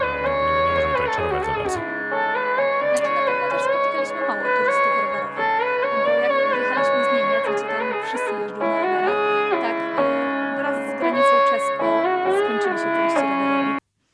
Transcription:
0.00 1.06 C#2 medium
0.00 1.66 G#2 medium
0.00 0.47 C#3 medium
0.00 0.27 B4 medium
0.00 tabla te medium
0.24 0.96 C#5 loud
0.24 tabla na loud
0.24 tabla ge medium
0.47 2.24 C#3 medium
0.71 tabla tin medium
0.71 tabla ge medium
0.95 1.08 B4 medium
0.95 tabla na medium
1.07 3.39 C#2 medium
1.07 1.20 A4 medium
1.18 1.33 G#4 medium
1.18 tabla tin medium
1.31 1.44 F#4 medium
1.42 1.56 A4 medium
1.55 1.68 G#4 medium
1.65 3.99 G#2 medium
1.65 1.79 F#4 medium
1.65 tabla te medium
1.77 1.89 E4 medium
1.77 tabla te medium
1.88 tabla ke medium
2.00 tabla te medium
2.11 2.37 A4 medium
2.11 tabla na medium
2.11 tabla ge medium
2.24 2.81 C#3 medium
2.35 2.60 B4 medium
2.35 tabla ge soft
2.58 2.83 C#5 medium
2.58 tabla na medium
2.58 tabla ge medium
2.81 4.57 C#3 medium
2.81 2.99 D5 loud
2.81 tabla te medium
3.01 3.06 D5 medium
3.05 3.29 C#5 medium
3.05 tabla na medium
3.05 tabla ge medium
3.28 3.51 B4 medium
3.28 tabla ge medium
3.40 5.71 C#2 medium
3.51 3.72 B4 medium
3.51 tabla na loud
3.51 tabla ge medium
3.72 4.21 C#5 medium
3.98 6.30 G#2 medium
3.98 tabla tin medium
3.98 tabla ge medium
4.21 tabla na medium
4.33 tabla ke medium
4.45 4.70 B4 medium
4.45 tabla tin medium
4.57 5.14 C#3 medium
4.68 5.15 C#5 loud
4.91 tabla na medium
5.14 6.88 C#3 medium
5.14 tabla na medium
5.37 5.62 A4 medium
5.37 tabla na medium
5.37 tabla ge medium
5.60 5.85 B4 medium
5.72 8.03 C#2 medium
5.83 6.08 C#5 medium
5.83 tabla te medium
5.96 tabla te medium
6.07 6.31 D5 loud
6.07 tabla ke medium
6.19 tabla te medium
6.30 8.61 G#2 medium
6.30 6.54 C#5 medium
6.30 tabla te medium
6.42 tabla te medium
6.52 6.78 B4 medium
6.52 tabla ke medium
6.65 tabla te medium
6.76 7.47 C#5 medium
6.76 tabla na loud
6.76 tabla ge medium
6.88 7.46 C#3 medium
7.23 tabla tin medium
7.23 tabla ge medium
7.45 9.19 C#3 medium
7.45 7.69 G#4 medium
7.45 tabla na medium
7.57 tabla ke medium
7.68 7.82 A4 medium
7.68 tabla tin medium
7.80 7.93 B4 medium
7.92 8.04 G#4 medium
8.03 11.69 C#2 medium
8.03 8.16 A4 medium
8.15 8.28 B4 medium
8.15 tabla te medium
8.26 8.38 G#4 medium
8.26 tabla te medium
8.38 tabla ke medium
8.49 tabla te medium
8.61 9.98 G#2 medium
8.61 8.85 E4 medium
8.61 tabla na medium
8.61 tabla ge medium
8.83 9.09 F#4 medium
8.83 tabla te medium
8.95 tabla ge soft
9.07 9.54 G#4 loud
9.07 tabla na medium
9.07 tabla ge medium
9.19 9.75 C#3 medium
9.30 tabla ge medium
9.52 10.00 E4 medium
9.52 tabla na medium
9.52 tabla ge medium
9.75 10.55 C#3 medium
9.75 tabla ge medium
9.98 12.26 G#2 medium
9.98 10.67 C#4 medium
9.98 tabla na loud
9.98 tabla ge loud
10.43 tabla tin medium
10.43 tabla ge medium
10.55 11.12 C#3 medium
10.66 tabla na medium
10.77 tabla ke medium
10.88 tabla tin medium
11.02 11.12 E4 medium
11.11 12.82 C#3 medium
11.11 11.66 C#5 loud
11.11 tabla na medium
11.34 tabla na medium
11.69 13.79 C#2 medium
11.79 12.06 E4 loud
11.79 tabla na medium
11.79 tabla ge medium
12.03 12.28 F#4 medium
12.03 tabla te medium
12.14 tabla ge soft
12.25 13.79 G#2 medium
12.25 12.66 G#4 medium
12.25 tabla na medium
12.25 tabla ge medium
12.48 tabla te medium
12.65 12.73 F#4 medium
12.71 13.18 E4 medium
12.71 tabla te medium
12.82 13.39 C#3 medium
12.82 tabla te medium
12.94 tabla ke medium
13.05 tabla te medium
13.16 13.79 C#4 loud
13.16 tabla na loud
13.16 tabla ge loud
13.39 13.79 C#3 medium
13.61 tabla tin medium
13.61 tabla ge medium

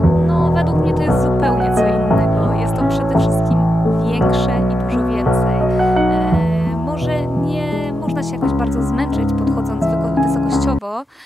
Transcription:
0.03 1.04 E1 medium
0.03 1.05 E2 medium
0.38 1.06 B2 soft
0.73 1.07 D#3 medium
1.08 2.09 B1 medium
1.08 2.09 B2 medium
1.43 2.11 F#3 medium
1.43 1.59 G#5 medium
1.60 1.76 F#5 medium
1.77 2.11 A3 medium
1.77 2.10 D#5 medium
2.10 3.12 A1 medium
2.10 3.13 A2 medium
2.45 3.14 E3 medium
2.81 3.15 C#4 medium
3.15 4.17 A1 medium
3.15 4.17 A2 medium
3.51 4.19 E3 medium
3.85 4.20 A3 medium
4.21 5.22 B1 medium
4.21 5.23 B2 medium
4.57 5.24 F#3 medium
4.92 5.25 B3 medium
5.26 6.27 B1 medium
5.26 6.28 B2 medium
5.60 6.29 F#3 medium
5.60 5.77 D#5 medium
5.79 5.95 F#5 medium
5.96 6.30 D#4 medium
5.96 6.29 F#5 medium
6.32 8.37 E2 medium
6.67 7.35 E3 soft
7.01 8.37 B2 soft
7.37 8.06 E3 soft
7.72 8.39 G#3 soft
8.08 8.41 E3 soft
8.42 10.47 C#2 medium
8.77 9.45 C#3 soft
9.12 10.47 G#2 soft
9.47 10.15 C#3 soft
9.82 10.49 E3 soft
9.82 10.14 E5 medium
10.17 10.50 C#3 soft
10.17 10.49 G#5 medium
10.52 10.79 C#2 medium

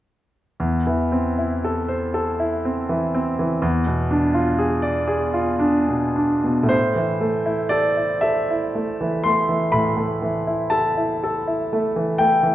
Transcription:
0.60 3.58 E2 soft
0.87 1.28 E3 soft
1.12 1.54 C4 soft
1.38 1.79 E4 soft
1.64 2.05 A4 soft
1.88 2.30 C5 soft
2.14 2.55 A4 soft
2.40 2.80 E4 soft
2.65 3.05 C4 soft
2.89 3.29 E3 soft
3.14 3.53 C4 soft
3.39 3.62 E3 soft
3.62 6.67 E2 medium
3.87 4.24 B2 soft
4.11 4.48 D4 soft
4.34 4.73 F4 soft
4.59 4.98 G#4 soft
4.82 5.23 D5 soft
5.08 5.49 G#4 soft
5.34 5.76 F4 soft
5.59 6.05 D4 soft
5.88 6.34 B2 soft
6.16 6.60 D4 soft
6.44 6.70 B2 soft
6.63 9.66 A2 soft
6.69 7.71 C5 medium
6.95 7.36 E3 soft
7.21 7.62 A3 soft
7.46 7.87 E4 soft
7.69 8.13 A4 soft
7.69 8.23 D5 medium
7.97 8.39 E4 soft
8.21 8.65 A4 soft
8.21 9.25 E5 medium
8.50 8.92 E4 soft
8.75 9.16 A3 soft
9.01 9.40 E3 soft
9.24 9.64 A3 soft
9.24 9.73 C6 medium
9.49 9.88 E3 soft
9.72 12.55 A2 soft
9.72 10.71 B5 medium
9.97 10.36 A3 soft
10.22 10.62 E3 soft
10.47 10.88 E4 soft
10.70 11.12 A4 soft
10.70 12.18 A5 medium
10.97 11.38 E4 soft
11.24 11.63 A4 soft
11.47 11.86 E4 soft
11.73 12.10 A3 soft
11.96 12.33 E3 soft
12.18 12.55 A3 soft
12.18 12.55 G5 medium
12.43 12.55 E3 soft

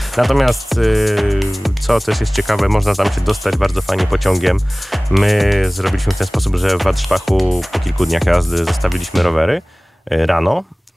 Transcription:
0.01 open hi-hat loud
0.13 clap soft
0.13 shaker medium
0.24 kick loud
0.24 clap loud
0.24 shaker soft
0.36 shaker soft
0.48 finger snap medium
0.48 open hi-hat loud
0.60 shaker medium
0.71 kick loud
0.71 shaker medium
0.83 shaker soft
0.95 open hi-hat loud
1.07 shaker medium
1.18 kick loud
1.18 clap loud
1.18 shaker medium
1.30 shaker soft
1.42 finger snap medium
1.42 open hi-hat loud
1.54 shaker medium
1.65 kick loud
1.65 shaker medium
1.77 finger snap medium
1.77 shaker soft
1.89 open hi-hat loud
2.01 shaker medium
2.12 kick loud
2.12 clap loud
2.12 shaker medium
2.24 shaker soft
2.36 finger snap medium
2.36 open hi-hat loud
2.47 shaker medium
2.59 kick loud
2.59 shaker medium
2.71 shaker soft
2.83 open hi-hat loud
2.94 shaker medium
3.06 kick loud
3.06 clap loud
3.06 shaker soft
3.18 shaker soft
3.29 finger snap medium
3.29 open hi-hat loud
3.41 shaker medium
3.53 kick loud
3.53 shaker medium
3.65 finger snap medium
3.65 shaker soft
3.76 open hi-hat loud
3.88 shaker medium
4.00 kick loud
4.00 clap loud
4.00 shaker medium
4.12 shaker soft
4.23 open hi-hat loud
4.35 shaker medium
4.47 kick loud
4.47 shaker medium
4.58 shaker soft
4.70 open hi-hat loud
4.82 shaker medium
4.93 kick loud
4.93 clap loud
4.93 shaker medium
5.05 shaker soft
5.17 finger snap medium
5.17 open hi-hat loud
5.29 shaker medium
5.40 kick loud
5.40 shaker medium
5.52 finger snap medium
5.52 shaker soft
5.64 open hi-hat loud
5.76 shaker medium
5.87 kick loud
5.87 clap loud
5.87 shaker medium
5.99 shaker soft
6.11 finger snap medium
6.11 open hi-hat medium
6.22 shaker medium
6.34 kick loud
6.34 shaker medium
6.46 shaker soft
6.58 open hi-hat medium
6.69 shaker medium
6.81 kick loud
6.81 clap loud
6.81 shaker medium
6.93 shaker soft
7.04 finger snap medium
7.04 open hi-hat loud
7.16 shaker medium
7.28 kick loud
7.28 shaker medium
7.40 finger snap medium
7.40 shaker soft
7.51 open hi-hat loud
7.63 clap soft
7.63 shaker medium
7.74 kick loud
7.74 clap loud
7.74 shaker medium
7.86 shaker soft
7.98 open hi-hat medium
8.10 shaker medium
8.21 kick loud
8.21 shaker medium
8.33 shaker soft
8.45 open hi-hat loud
8.57 shaker medium
8.68 kick loud
8.68 clap loud
8.68 shaker medium
8.80 shaker soft
8.92 finger snap medium
8.92 open hi-hat loud
9.04 shaker medium
9.15 snare loud
9.15 floor tom loud

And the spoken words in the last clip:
Natomiast y, co też jest ciekawe, można tam się dostać bardzo fajnie pociągiem. My zrobiliśmy w ten sposób, że w Adszpachu po kilku dniach jazdy zostawiliśmy rowery y, rano